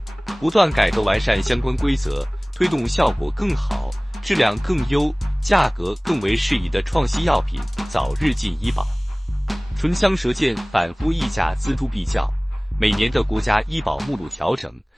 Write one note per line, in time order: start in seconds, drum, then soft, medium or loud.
0.07 closed hi-hat medium
0.28 snare loud
0.28 clap medium
0.28 closed hi-hat medium
0.49 closed hi-hat medium
0.71 kick medium
0.71 closed hi-hat soft
0.77 closed hi-hat medium
0.82 closed hi-hat medium
0.87 closed hi-hat medium
0.93 snare loud
0.93 clap loud
1.03 closed hi-hat medium
1.14 kick loud
1.14 closed hi-hat medium
1.36 kick loud
1.36 closed hi-hat medium
1.43 cross-stick medium
1.43 closed hi-hat medium
1.50 closed hi-hat medium
1.57 kick loud
1.78 kick loud
1.78 closed hi-hat medium
2.00 closed hi-hat medium
2.05 closed hi-hat medium
2.10 closed hi-hat medium
2.16 closed hi-hat medium
2.21 closed hi-hat medium
2.43 closed hi-hat medium
2.53 closed hi-hat medium
2.64 snare loud
2.64 clap medium
2.64 closed hi-hat medium
2.71 closed hi-hat medium
2.78 closed hi-hat medium
2.85 kick medium
2.85 closed hi-hat medium
2.93 closed hi-hat medium
3.00 closed hi-hat medium
3.07 closed hi-hat medium
3.18 kick medium
3.50 kick loud
3.50 closed hi-hat medium
3.71 snare loud
3.71 clap medium
3.71 closed hi-hat medium
3.92 closed hi-hat medium
4.14 closed hi-hat medium
4.35 snare loud
4.35 clap medium
4.35 closed hi-hat medium
4.41 closed hi-hat medium
4.46 closed hi-hat medium
4.51 closed hi-hat soft
4.57 kick medium
4.57 closed hi-hat medium
4.78 kick medium
4.78 closed hi-hat medium
5.00 closed hi-hat medium
5.21 kick loud
5.21 closed hi-hat medium
5.43 closed hi-hat medium
5.48 closed hi-hat medium
5.53 closed hi-hat medium
5.59 closed hi-hat medium
5.64 closed hi-hat medium
5.85 closed hi-hat medium
5.96 closed hi-hat medium
6.07 snare loud
6.07 clap medium
6.07 closed hi-hat medium
6.14 closed hi-hat medium
6.21 closed hi-hat medium
6.28 kick medium
6.28 closed hi-hat medium
6.36 closed hi-hat medium
6.43 closed hi-hat medium
6.50 closed hi-hat medium
6.60 kick medium
6.93 kick loud
6.93 closed hi-hat medium
7.14 snare loud
7.14 clap medium
7.14 closed hi-hat medium
7.25 kick loud
7.35 closed hi-hat medium
7.57 closed hi-hat soft
7.62 closed hi-hat medium
7.68 closed hi-hat medium
7.73 closed hi-hat medium
7.78 snare loud
7.78 clap loud
7.78 closed hi-hat soft
7.86 closed hi-hat medium
7.93 closed hi-hat medium
8.00 kick loud
8.00 closed hi-hat soft
8.05 closed hi-hat medium
8.10 closed hi-hat medium
8.16 closed hi-hat medium
8.21 kick medium
8.21 closed hi-hat soft
8.27 closed hi-hat medium
8.32 closed hi-hat medium
8.37 closed hi-hat medium
8.43 closed hi-hat medium
8.64 kick loud
8.64 crash loud
9.28 kick medium
9.50 snare loud
9.50 clap loud
9.71 kick loud
10.57 snare loud
10.57 clap medium
11.00 kick medium
11.21 snare loud
11.21 clap loud
11.43 kick medium
11.75 kick medium
12.07 kick loud
12.71 kick medium
12.93 snare loud
12.93 clap loud
13.14 kick loud
14.00 snare loud
14.00 clap medium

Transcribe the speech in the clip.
不断改革完善相关规则，推动效果更好、质量更优、价格更为适宜的创新药品早日进医保。唇枪舌剑、反复议价、锱铢必较，每年的国家医保目录调整